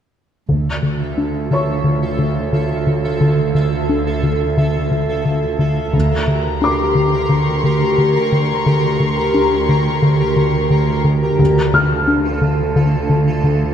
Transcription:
0.49 double bass section D2, cello section D2, analog synth bass D3, synth texture F4 A4 E5
0.83 analog synth bass D3
1.18 analog synth bass D4
1.51 analog synth bass D3, felt piano C#5 C#6
1.84 analog synth bass D3
2.19 analog synth bass D3
2.53 analog synth bass D3
2.87 analog synth bass D3
3.21 analog synth bass D3
3.55 analog synth bass D3
3.89 analog synth bass D4
4.23 analog synth bass D3
4.58 analog synth bass D3
4.91 analog synth bass D3
5.25 analog synth bass D3
5.59 analog synth bass D3
5.93 double bass section D2, cello section D2, analog synth bass D3, synth texture G4 A#4 A#5, violin section A#5
6.28 analog synth bass D3
6.62 analog synth bass D4, violin section C6, felt piano D6
6.95 analog synth bass D3
7.29 analog synth bass D3, violin section C#6
7.64 analog synth bass D3
7.98 analog synth bass D3
8.32 analog synth bass D3
8.66 analog synth bass D3
9.00 analog synth bass D3
9.34 analog synth bass D4
9.69 analog synth bass D3
10.02 analog synth bass D3
10.36 analog synth bass D3
10.70 analog synth bass D3
11.04 analog synth bass D3
11.39 cello section D2, double bass section D2, analog synth bass D3, synth texture F4 A4 A5
11.73 analog synth bass D3, felt piano F6
12.08 analog synth bass D4
12.42 analog synth bass D3
12.76 analog synth bass D3
13.10 analog synth bass D3
13.44 analog synth bass D3

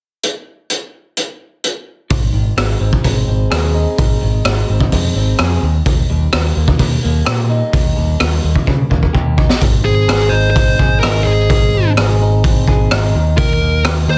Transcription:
0.23 closed hi-hat
0.70 closed hi-hat
1.17 closed hi-hat
1.64 closed hi-hat
2.10 picked electric bass G#1, clean electric guitar G#2, kick, open hi-hat
2.33 picked electric bass G#1, clean electric guitar D#3
2.57 picked electric bass G#1, clean electric guitar G#3, cross-stick, open hi-hat
2.80 picked electric bass G#1, clean electric guitar C4
2.93 kick
3.04 picked electric bass G#1, clean electric guitar G#3, kick, open hi-hat
3.27 picked electric bass G#1, clean electric guitar C4
3.50 picked electric bass D#2, clean electric guitar G#4, cross-stick, open hi-hat
3.74 clean electric guitar D#4
3.98 picked electric bass G#1, clean electric guitar G#2, kick, open hi-hat
4.21 picked electric bass G#1, clean electric guitar D#3
4.45 picked electric bass G#1, clean electric guitar G#3, cross-stick, open hi-hat
4.69 picked electric bass G#1, clean electric guitar C4
4.80 kick
4.92 picked electric bass F2, clean electric guitar G#3, kick, open hi-hat
5.16 picked electric bass G#1, clean electric guitar C4
5.39 picked electric bass F2, clean electric guitar G#4, cross-stick, open hi-hat
5.63 picked electric bass D#2, clean electric guitar D#3
5.86 picked electric bass D#2, clean electric guitar D#3, kick, open hi-hat
6.10 picked electric bass D#2, clean electric guitar G3
6.32 picked electric bass D#2, clean electric guitar G3, cross-stick, open hi-hat
6.56 picked electric bass D#2, clean electric guitar A#3
6.68 kick
6.79 picked electric bass D#2, clean electric guitar G3, kick, open hi-hat
7.03 picked electric bass D#2, clean electric guitar A#3
7.25 picked electric bass A#2, clean electric guitar G4, cross-stick, open hi-hat
7.50 clean electric guitar D#4
7.73 picked electric bass D#2, clean electric guitar D#3, kick, open hi-hat
7.96 picked electric bass D#2, clean electric guitar G3
8.20 picked electric bass D#2, clean electric guitar G3, cross-stick, open hi-hat
8.43 picked electric bass D#2, clean electric guitar A#3
8.56 kick
8.66 picked electric bass C#3, clean electric guitar G3, kick
8.90 picked electric bass D#2, clean electric guitar A#3, kick
9.03 kick
9.13 picked electric bass D#2, clean electric guitar G4, kick
9.37 clean electric guitar D#4, kick
9.49 snare
9.61 picked electric bass G#1, clean electric guitar G#2, kick, open hi-hat
9.85 picked electric bass G#1, clean electric guitar C4, lead electric guitar G#4
10.08 picked electric bass G#1, clean electric guitar G#4, cross-stick, open hi-hat
10.29 picked electric bass G#1, clean electric guitar D#4, lead electric guitar C5
10.50 lead electric guitar C5
10.56 picked electric bass G#1, clean electric guitar C4, kick, open hi-hat
10.79 picked electric bass G#1, clean electric guitar G#4, kick
11.00 clean electric guitar D#4, lead electric guitar A#4, cross-stick, open hi-hat
11.04 picked electric bass G#1
11.23 picked electric bass G#1, clean electric guitar C4, lead electric guitar G#4
11.50 picked electric bass G#1, clean electric guitar G#2, kick, open hi-hat
11.74 picked electric bass G#1, clean electric guitar C4
11.97 picked electric bass G#1, clean electric guitar G#4, cross-stick, open hi-hat
12.22 clean electric guitar D#4
12.44 picked electric bass G#1, kick, open hi-hat
12.68 clean electric guitar G#4, kick
12.91 picked electric bass G#1, clean electric guitar D#4, cross-stick, open hi-hat
13.14 picked electric bass D#2, clean electric guitar D#3
13.37 picked electric bass D#2, clean electric guitar D#3, lead electric guitar A#4, kick, open hi-hat
13.60 picked electric bass D#2, clean electric guitar A#3
13.84 picked electric bass D#2, clean electric guitar G4, cross-stick, open hi-hat
14.08 picked electric bass D#2, clean electric guitar D#4, lead electric guitar C5

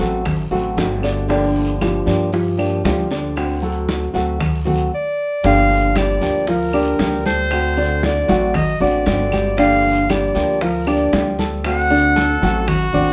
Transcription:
0.00 upright bass A1, grand piano F#3 F#4 A4, nylon-string guitar A3 C4 F#4, high bongo, high conga, short guiro
0.25 muted nylon-string guitar stroke, high bongo, high conga, low conga, long guiro, claves, maracas
0.51 upright bass A1, grand piano F#3 F#4 A4, nylon-string guitar A3 C4 F#4, high bongo, high conga, maracas
0.77 upright bass G1, nylon-string guitar D3 A3 C4 F#4, high bongo, low bongo, high conga, short guiro, maracas
1.03 grand piano D3 D4 D5, short guiro, claves, maracas
1.28 nylon-string guitar D3 F3 A#3 D4 G4, grand piano D3 D4 D5, high bongo, high conga, long guiro, maracas
1.56 high bongo, high conga, maracas
1.81 grand piano F3 F4 G4, high bongo, high conga, short guiro, claves, maracas
2.06 upright bass G2, nylon-string guitar F3 A#3 D4 G4, high bongo, high conga, short guiro, maracas
2.32 grand piano F3 F4 G4, muted nylon-string guitar stroke, high bongo, high conga, long guiro, maracas
2.58 nylon-string guitar F3 A#3 D4 G4, high bongo, high conga, claves, maracas
2.84 upright bass D2, nylon-string guitar F3 A#3 D4 G4, grand piano F3 F4 G4, high bongo, low bongo, high conga, short guiro, maracas
3.11 grand piano D3 D4 D5, short guiro, maracas
3.36 nylon-string guitar D3 A3 C4 F#4, high bongo, high conga, long guiro, claves, maracas
3.62 grand piano F#3 F#4 A4, high bongo, high conga, maracas
3.89 high bongo, high conga, short guiro, maracas
4.14 upright bass D2, grand piano F#3 F#4 A4, nylon-string guitar A3 C4 F#4, high bongo, high conga, short guiro, maracas
4.39 muted nylon-string guitar stroke, high bongo, high conga, low conga, long guiro, claves, maracas
4.65 grand piano F#3 F#4 A4, nylon-string guitar A3 C4 F#4, high bongo, high conga, low conga, maracas
4.95 clarinet D5
5.43 upright bass G1, nylon-string guitar D3 F3 A#3 D4 G4, grand piano D3 D4 D5, clarinet F5, high bongo, high conga, long guiro, maracas
5.70 high bongo, high conga, maracas
5.96 grand piano G3 G4 G5, clarinet D5, high bongo, high conga, short guiro, claves, maracas
6.21 upright bass D2, nylon-string guitar F3 A#3 D4 G4, high bongo, high conga, short guiro, maracas
6.47 grand piano F3 F4 F5, clarinet A#4, muted nylon-string guitar stroke, high bongo, high conga, long guiro, maracas
6.73 nylon-string guitar F3 A#3 D4 G4, grand piano D4 D5 D6, high bongo, high conga, claves, maracas
6.99 upright bass D2, nylon-string guitar F3 A#3 D4 G4, high bongo, low bongo, high conga, short guiro, maracas
7.25 grand piano A4 A5, clarinet C5, high conga, short guiro, maracas
7.51 nylon-string guitar D3 A3 C4 F#4, high bongo, high conga, long guiro, claves, maracas
7.77 grand piano D3 D4 D5, high bongo, high conga, maracas
8.03 clarinet D5, high bongo, high conga, short guiro, maracas
8.28 upright bass A1, grand piano F#3 F#4 F#5, nylon-string guitar A3 C4 F#4, high bongo, high conga, short guiro, maracas
8.54 clarinet D#5, muted nylon-string guitar stroke, high bongo, high conga, low conga, long guiro, claves, maracas
8.80 upright bass A1, nylon-string guitar A3 C4 F#4, grand piano D4 D5 D6, clarinet D5, high bongo, high conga, maracas
9.06 upright bass G1, nylon-string guitar D3 A3 C4 F#4, clarinet D5, high bongo, low bongo, high conga, short guiro, maracas
9.32 grand piano G3 G4 G5, high conga, short guiro, claves, maracas
9.57 nylon-string guitar D3 F3 A#3 D4 G4, grand piano D3 D4 D5, clarinet F5, high bongo, high conga, long guiro, maracas
9.84 high bongo, high conga, maracas
10.09 grand piano G3 G4 G5, clarinet D5, high bongo, high conga, short guiro, claves, maracas
10.35 upright bass D2, nylon-string guitar F3 A#3 D4 G4, high bongo, high conga, short guiro, maracas
10.61 grand piano F3 F4 F5, clarinet A#4, muted nylon-string guitar stroke, high bongo, high conga, long guiro, maracas
10.87 nylon-string guitar F3 A#3 D4 G4, grand piano D4 D5 D6, clarinet D5, high bongo, high conga, claves, maracas
11.12 upright bass D2, nylon-string guitar F3 A#3 D4 G4, high bongo, low bongo, high conga, short guiro, maracas
11.39 grand piano A4 A5, high conga, short guiro, maracas
11.64 nylon-string guitar D3 A3 C4 F#4, clarinet F#5, high bongo, high conga, long guiro, claves, maracas
11.90 grand piano D3 D4 D5, high bongo, high conga, maracas
12.16 trumpet A4, high bongo, high conga, short guiro, maracas
12.42 upright bass A1, grand piano F#3 F#4 F#5, nylon-string guitar A3 C4 F#4, high bongo, high conga, short guiro, maracas
12.68 trumpet F#4, muted nylon-string guitar stroke, high bongo, high conga, low conga, long guiro, claves, maracas
12.93 upright bass A1, nylon-string guitar A3 C4 F#4, grand piano D4 D5 D6, high bongo, high conga, low conga, maracas

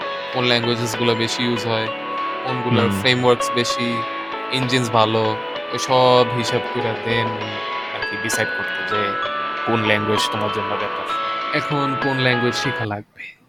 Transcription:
Already playing: clean electric guitar A3 F#4
0.00 picked electric bass F#1, overdriven electric guitar F#2 C#3 F#3 A3 C#4, clean electric guitar C#5, kick, crash
0.05 clean electric guitar F#2
0.32 overdriven electric guitar F#3 A3 C#4, clean electric guitar E4, ride
0.48 picked electric bass F#1
0.63 overdriven electric guitar C#3 F#3 A3 C#4, clean electric guitar F#3 A4, kick, ride
0.80 picked electric bass F#1
0.92 overdriven electric guitar F#2 C#3 F#3 A3 C#4, clean electric guitar E4 B4, snare, ride
1.24 picked electric bass B1, overdriven electric guitar C#3 F#3 A3 C#4, clean electric guitar C#3 F#4 G#4, ride
1.44 clean electric guitar G#4
1.56 picked electric bass F#2, clean electric guitar B4, ride
1.86 picked electric bass D2, overdriven electric guitar D3 F#3 A3 D4, clean electric guitar D3 F#3 C#5, kick, ride
1.92 clean electric guitar E4 F#4
2.17 overdriven electric guitar F#3 A3 D4, ride
2.22 clean electric guitar E4
2.34 picked electric bass D2
2.47 overdriven electric guitar D3 F#3 A3 D4, clean electric guitar F#3 A4, kick, ride
2.51 clean electric guitar F#4
2.65 picked electric bass D2
2.78 overdriven electric guitar D3 F#3 A3 D4, clean electric guitar D3 B4, snare, ride
3.08 picked electric bass F#2, overdriven electric guitar D3 F#3 A3 D4, clean electric guitar A4, ride
3.40 clean electric guitar B2 C#5, picked electric bass D3, ride
3.70 picked electric bass A1, overdriven electric guitar A2 E3 A3 C#4 E4, clean electric guitar A2 C#5, kick, crash
3.74 clean electric guitar E3 C#4 E4 G#4
4.01 overdriven electric guitar A3 C#4 E4, clean electric guitar E4, ride
4.20 picked electric bass A1
4.31 overdriven electric guitar E3 A3 C#4 E4, clean electric guitar E3 G#4 A4, kick, ride
4.50 picked electric bass A1
4.62 overdriven electric guitar A2 E3 A3 C#4 E4, clean electric guitar B2 B4, snare, ride
4.93 picked electric bass C#2, clean electric guitar C#3 G#4, overdriven electric guitar E3 A3, ride
4.97 overdriven electric guitar C#4 E4
5.25 picked electric bass A2, clean electric guitar D3 B4, ride
5.55 picked electric bass E1, overdriven electric guitar E3 B3 D4 G#4, clean electric guitar E3 D5, kick, ride
5.86 overdriven electric guitar D4 G#4, clean electric guitar F#4, ride
5.91 overdriven electric guitar B3
6.04 picked electric bass E1
6.17 overdriven electric guitar E3 B3, clean electric guitar A3 F#4 B4, kick, ride
6.21 overdriven electric guitar D4 G#4
6.34 picked electric bass E1
6.48 overdriven electric guitar B3 D4 G#4, clean electric guitar F#4 B4, snare
6.53 overdriven electric guitar E3
6.65 snare
6.79 picked electric bass G#1, clean electric guitar B2 G#4, overdriven electric guitar E3 B3 D4, snare
6.83 clean electric guitar F#4, overdriven electric guitar G#4
6.94 snare
7.10 picked electric bass E1, clean electric guitar B4, snare
7.26 snare
7.41 picked electric bass F#1, overdriven electric guitar F#2 C#3 F#3 A3, clean electric guitar C#5, glockenspiel B5, kick, crash
7.45 overdriven electric guitar C#4
7.72 overdriven electric guitar F#3 A3 C#4, ride
7.88 picked electric bass F#1
8.02 overdriven electric guitar C#3 F#3 A3, clean electric guitar A4, glockenspiel G#6, kick, ride
8.07 overdriven electric guitar C#4
8.18 picked electric bass F#1
8.32 overdriven electric guitar F#2 C#3 F#3 A3 C#4, clean electric guitar B4, glockenspiel F#6, snare, ride
8.63 picked electric bass B1, overdriven electric guitar C#3 F#3 A3 C#4, clean electric guitar G#4, ride
8.91 clean electric guitar B4, glockenspiel E6, ride
8.95 picked electric bass F#2
9.22 picked electric bass D2, overdriven electric guitar D3 F#3, clean electric guitar D5, glockenspiel D6, kick, ride
9.27 overdriven electric guitar A3 D4
9.57 overdriven electric guitar F#3 A3 D4, ride
9.72 picked electric bass D2
9.85 overdriven electric guitar D3 F#3 A3, clean electric guitar A4, glockenspiel B5, kick, ride
9.89 overdriven electric guitar D4
10.03 picked electric bass D2
10.16 overdriven electric guitar D4, clean electric guitar B4, glockenspiel C#6, snare, ride
10.20 overdriven electric guitar D3 F#3 A3
10.48 picked electric bass F#2, overdriven electric guitar D3 F#3 A3 D4, clean electric guitar A4, ride
10.79 picked electric bass B1, clean electric guitar B4, ride
11.09 picked electric bass A1, overdriven electric guitar A2 E3 A3, clean electric guitar C#5, glockenspiel E6, kick, crash
11.13 overdriven electric guitar C#4 E4
11.41 overdriven electric guitar A3 C#4 E4, ride
11.57 picked electric bass A1
11.71 overdriven electric guitar E3 A3 C#4 E4, clean electric guitar A4, kick, ride
11.88 picked electric bass A1
12.01 overdriven electric guitar E3 A3 C#4 E4, clean electric guitar B4, glockenspiel G#6, snare, ride
12.05 overdriven electric guitar A2
12.32 picked electric bass C#2, overdriven electric guitar E3 A3, clean electric guitar G#4, ride
12.37 overdriven electric guitar C#4 E4
12.63 picked electric bass F#1, clean electric guitar B4, ride

